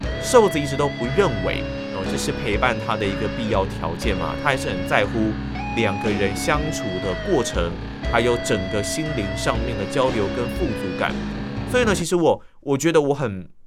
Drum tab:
CC |x---x---x---x---|x---x---x---x---|x---x---x-------|
SD |--------o-------|--------o-------|--------o---o---|
T1 |----------------|----------------|-------------o--|
T2 |----------------|----------------|--------------o-|
FT |----------------|----------------|---------------o|
BD |o---------o---o-|o---------o---o-|o-----o---o-----|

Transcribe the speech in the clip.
瘦子一直都不认为。哦，这是陪伴他的一个必要条件嘛？他还是很在乎两个人相处的过程，还有整个心灵上面的交流跟富足感。所以呢，其实我我觉得我很